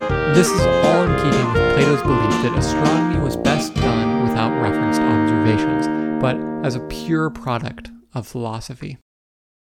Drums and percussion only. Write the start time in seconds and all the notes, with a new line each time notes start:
0.10 kick
0.35 snare, hi-hat pedal
0.58 kick
0.71 snare
0.83 snare, hi-hat pedal
1.07 kick
1.31 snare, hi-hat pedal
1.55 kick
1.80 snare, hi-hat pedal
2.05 kick
2.30 snare, hi-hat pedal
2.57 kick
2.71 snare
2.85 snare, hi-hat pedal
3.14 kick
3.45 snare, hi-hat pedal
3.77 kick, crash